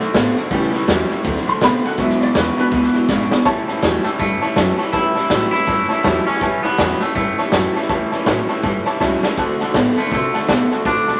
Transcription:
Already playing: E3 F#3 C4
0.00 D3 A3 C4 F#4, snare
0.14 A2 D3 A3 B3 C4 F#4, kick, snare, hi-hat pedal
0.36 D3 A3 C4 F#4, snare
0.51 A1 A2 C#3 E3 G3 B3 C#4 E4, kick, snare
0.62 snare
0.72 A1 A2 E3 G3 C#4 E4, snare
0.87 E2 A2 E3 F#3 G3 C#4 E4, kick, snare, hi-hat pedal
1.09 A2 E3 G3 C#4 E4, muted upright bass stroke, snare
1.24 D2 D3 E3 F#3 A3 C4 F#4, kick, snare
1.36 snare
1.46 D3 A3 C4 F#4 C6, muted upright bass stroke, snare
1.61 B2 D3 A3 B3 C4 F#4 B5, kick, snare, hi-hat pedal
1.83 D3 A3 C4 F#4, muted upright bass stroke, snare
1.87 F#5
1.97 E1 E2 B2 E3 F#3 G#3 D4 E4, kick, snare
2.01 E5
2.09 snare
2.19 C#2 E2 B2 E3 G#3 D4 E4 D5, snare
2.34 E2 B2 C#3 E3 G#3 D4 E4 B4, kick, snare, hi-hat pedal
2.56 E2 B2 E3 G#3 D4 E4 B4, snare
2.71 D2 E2 B2 E3 G#3 D4 E4, kick, snare
2.83 snare
2.93 E2 B2 E3 G#3 D4 E4, muted upright bass stroke, snare
3.09 G#1 E2 B2 C#3 E3 G#3 D4 E4, kick, snare, hi-hat pedal
3.30 E2 B2 E3 G#3 D4 E4, muted upright bass stroke, snare
3.45 A1 A2 E3 G3 C#4 E4 C#5 E5 A5, kick, snare
3.68 A1 A2 E3 G3 C#4 E4 C#5 E5 A5, snare
3.82 E2 A2 E3 F#3 G3 C#4 E4 C#5 E5 A5, kick, snare, hi-hat pedal
4.04 A2 E3 G3 A3 C#4 E4 C#5 E5 A5, muted upright bass stroke, snare
4.18 G2 A2 E3 G3 A3 C#4 E4 C#5 E5 A5, kick, snare
4.41 A2 E3 G3 C#4 E4 C#5 E5 A5, snare
4.56 F#2 A2 E3 F#3 G3 C#4 E4 C#5 E5 A5, kick, snare, hi-hat pedal
4.78 A2 E3 G3 C#4 E4 C#5 E5 A5, snare
4.93 E2 A2 E3 G3 C#4 E4 C#5 E5 A5, kick, snare
5.15 F#2 A2 E3 G3 C#4 E4 C#5 E5 A5, snare
5.30 A2 E3 F#3 G3 C#4 E4 C#5 E5 A5, kick, snare, hi-hat pedal
5.51 A2 E3 C#4 E4 C#5 E5 B5, muted upright bass stroke, snare
5.55 G3
5.67 G2 A2 E3 G3 C#4 E4 C#5 E5 A5, kick, snare
5.89 A2 E3 G3 C#4 E4 C#5 E5 A5, muted upright bass stroke, snare
6.03 E2 A2 E3 F#3 G3 C#4 E4 C#5 E5 A5, kick, snare, hi-hat pedal
6.26 A2 E3 G3 C#4 E4 C#5 E5 A5, muted upright bass stroke, snare
6.34 snare
6.41 A1 A2 E3 G3 C#4 E4 C#5 E5 A5, kick, snare
6.63 A1 A2 E3 G3 B3 C#4 E4 C#5 E5 A5, snare
6.77 E2 A2 E3 F#3 G3 C#4 E4 C#5 E5 A5, kick, snare, hi-hat pedal
7.00 A2 E3 G3 A3 C#4 E4 C#5 E5 A5, muted upright bass stroke, snare
7.15 G2 A2 E3 G3 A3 C#4 E4 C#5 E5 A5, kick, snare
7.37 A2 E3 G3 C#4 E4 C#5 E5 A5, muted upright bass stroke, snare
7.52 F#2 A2 E3 F#3 G3 C#4 E4 C#5 E5 A5, kick, snare, hi-hat pedal
7.75 A2 E3 G3 C#4 E4 C#5 E5 A5, muted upright bass stroke, snare
7.82 snare
7.89 E2 A2 E3 G3 C#4 E4 C#5 E5 A5, kick, snare
8.12 F#2 A2 E3 G3 C#4 E4 C#5 E5 A5, snare
8.26 A2 E3 F#3 G3 C#4 E4 C#5 E5 A5, kick, snare, hi-hat pedal
8.49 A2 E3 G3 C#4 E4 C#5 E5 A5, snare
8.63 G2 A2 E3 G3 C#4 E4 C#5 E5 A5, kick, snare
8.85 A2 E3 G3 C#4 E4 C#5 E5 A5, muted upright bass stroke, snare
8.99 C#2 A2 E3 F#3 G3 C#4 E4 C#5 E5 A5, kick, snare, hi-hat pedal
9.22 A2 E3 G3 C#4 E4 C#5 E5 A5, snare
9.37 D2 D3 A3 C4 F#4 D5 F#5 A5, kick, snare
9.59 D2 D3 A3 C4 F#4 D5 F#5 A5, snare
9.74 A2 D3 A3 B3 C4 F#4 D5 F#5 A5, kick, snare, hi-hat pedal
9.96 D3 A3 C4 F#4 D5 F#5 A5, muted upright bass stroke, snare
10.04 snare
10.12 C3 D3 A3 C4 F#4 D5 F#5 A5, kick, snare
10.34 D3 A3 C4 F#4 D5 F#5 A5, muted upright bass stroke, snare
10.48 B2 D3 A3 B3 C4 F#4 D5 F#5 A5, kick, snare, hi-hat pedal
10.71 D3 A3 C4 F#4 D5 F#5 A5, muted upright bass stroke, snare
10.85 A2 D3 A3 C4 D4 F#4 D5 F#5 A5, kick, snare
11.07 B2 D3 A3 C4 F#4 D5 F#5 A5, snare

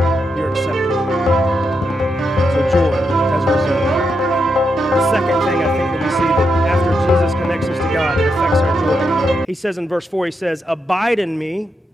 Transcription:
Already playing: C2 G2 C3
0.01 E4
0.18 C5
0.36 C5
0.44 G2
0.52 C5, tabla te
0.71 A4, tabla te
0.89 C3 G4, tabla na
1.08 F4, tabla na
1.26 G2 E4 C5, tabla na, tabla ge
1.47 C5
1.55 C5
1.63 C5, tabla te
1.71 C3 C5, tabla te
1.82 C5, tabla ke
1.90 C5, tabla te
1.99 C5, tabla na, tabla ge
2.08 C5
2.17 C3 D4
2.27 C5
2.37 C4, tabla tin, tabla ge
2.55 C5, tabla na
2.63 C2 C5
2.73 A#3, tabla na, tabla ge
2.91 C4, tabla te
3.01 C5
3.08 G2 E4, tabla te
3.19 C5, tabla te
3.28 C5, tabla ke
3.37 C5, tabla te
3.47 D4, tabla na, tabla ge
3.53 C3 C5
3.65 C4, tabla te
3.73 C5, tabla ge
3.83 F4, tabla tin, tabla ge
3.92 C5
3.99 C3, tabla na
4.10 C5, tabla ke
4.19 E4, tabla na
4.28 C5
4.37 C5
4.46 C2 C5
4.56 C5, tabla na
4.65 C5
4.77 D4
4.86 C5
4.90 G2, tabla na
4.95 E4
5.14 F4
5.21 C5
5.29 E4, tabla tin
5.36 C3
5.41 G4
5.47 C5, tabla na
5.56 C5
5.65 C5, tabla na, tabla ge
5.74 C5
5.80 C3 C5
5.93 C5
6.01 D4, tabla te
6.10 E4, tabla te
6.19 E4, tabla ke
6.24 C2, tabla te
6.29 C5
6.37 F4, tabla na, tabla ge
6.46 E4
6.55 E4, tabla ge
6.64 C5
6.69 G2 F4, tabla na, tabla ge
6.81 C5
6.91 G4, tabla ge
7.00 C5
7.09 E4, tabla na, tabla ge
7.13 C3 C5
7.25 C5
7.36 C5
7.44 C5, tabla te
7.53 C5, tabla te
7.58 C3 C5
7.63 tabla ke
7.70 C5, tabla te
7.80 G4, tabla na, tabla ge
7.89 A4
7.99 C2 A#4
8.07 C5
8.16 A4, tabla tin, tabla ge
8.28 G4
8.36 E4
8.46 G2 D4
8.52 C5, tabla na, tabla ge
8.64 E4
8.70 tabla te
8.74 F4
8.83 D4
8.88 C3 C4, tabla na
8.99 D4
9.08 E4
9.17 C4
9.24 C5, tabla na, tabla ge
9.34 C3 C5

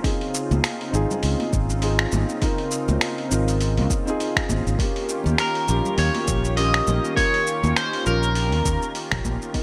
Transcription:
Already playing: F4
0.02 C#3 C4 D#4 F4 G#4, kick, open hi-hat, shaker
0.21 open hi-hat
0.34 shaker
0.51 C#2, high conga, shaker
0.64 finger snap, open hi-hat, shaker
0.81 open hi-hat
0.91 G#1 C4 D#4 F4, shaker
0.95 G#4
1.11 low conga, shaker
1.23 C#2, open hi-hat, shaker
1.40 open hi-hat, high conga
1.53 G#1, kick, shaker
1.70 shaker
1.81 C4 D#4 F4 G#4, open hi-hat, shaker
1.99 finger snap, open hi-hat
2.12 G#1, high conga, low conga, shaker
2.29 shaker
2.42 C4 D#4 F4 A#4, kick, open hi-hat, shaker
2.58 open hi-hat
2.71 shaker
2.88 C#2, high conga, shaker
3.01 finger snap, open hi-hat, shaker
3.18 open hi-hat
3.28 G#1 C4 D#4 F4, shaker
3.33 A#4
3.48 open hi-hat, shaker
3.61 open hi-hat, shaker
3.77 C#2, open hi-hat, high conga
3.90 kick, shaker
4.05 C4 D#4 F4, shaker
4.10 G#4
4.20 open hi-hat, shaker
4.37 finger snap, kick, open hi-hat
4.49 G#1, kick, high conga, shaker
4.67 G#1, shaker
4.77 D#3 A#3 C#4 F4 G4, kick, open hi-hat, shaker
4.81 G4
4.96 open hi-hat
5.09 shaker
5.24 D#2, high conga, shaker
5.38 A#4, finger snap, open hi-hat, shaker
5.55 open hi-hat
5.66 A#1 A#3 C#4 F4, shaker
5.70 G4
5.85 low conga, shaker
5.98 D#2 C#5, open hi-hat, shaker
6.15 open hi-hat, high conga
6.27 A#1, kick, shaker
6.44 shaker
6.56 A#3 C#4 F4 G4 D#5, open hi-hat, shaker
6.74 finger snap, open hi-hat
6.87 A#1, high conga, low conga, shaker
7.04 shaker
7.15 A#3 C#4 F4 A#4 C#5, kick, open hi-hat, shaker
7.34 open hi-hat
7.47 shaker
7.64 D#2, high conga, shaker
7.76 C5, finger snap, open hi-hat, shaker
7.93 open hi-hat
8.03 A#1 A#3 C#4 F4 A#4, shaker
8.08 A#4
8.23 shaker
8.35 open hi-hat, shaker
8.52 D#2, open hi-hat, high conga
8.65 D#2, kick, shaker
8.82 shaker
8.95 open hi-hat, shaker
9.12 A#1, finger snap, kick, open hi-hat
9.25 A#1, kick, high conga, shaker
9.42 shaker
9.53 C#3 B3 D#4 F4 A#5, kick, open hi-hat, shaker
9.57 A#4

